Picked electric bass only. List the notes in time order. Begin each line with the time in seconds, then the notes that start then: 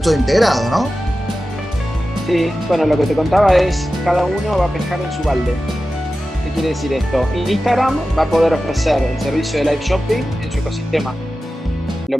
Already playing: G1
0.19 G1
0.85 G1
1.07 G1
1.73 A1
1.95 A1
2.84 A1
3.49 D2
3.71 D2
4.38 D2
4.58 D2
5.24 D2
5.46 D2
6.35 D2
7.01 G1
7.22 G1
7.89 G1
8.11 G1
8.77 A1
8.98 A1
9.87 A1
10.54 A1
11.66 E2